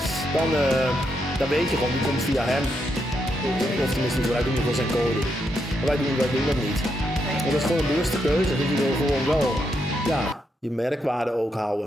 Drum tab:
CC |x---x---x---x---|x---x-----------|x---x---x---x---|x---x---x---x---|
SD |--------o-------|--------o-o-o-o-|----o-------o---|----o-------o---|
BD |o-----------o---|o-----------o---|o--o--o-o-------|o--o--o-o-------|

CC |x---x---x---x---|x---x---x-------|x---x---x---x---|x---x---x---x---|
SD |----o-------o---|----o-------o-o-|----o-------o---|----o-------o---|
BD |o--o--o-o-------|o--o--o-o-------|o--o--o-o-------|o--o--o-o-------|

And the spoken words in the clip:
dan, uh, dan weet je gewoon, die komt via hem. Precies. Of tenminste, die gebruikt in ieder geval zijn code. Maar wij doen, wij doen dat niet. Nee. Want dat is gewoon een bewuste keuze, want je wil gewoon wel, ja, je merkwaarde ook houden.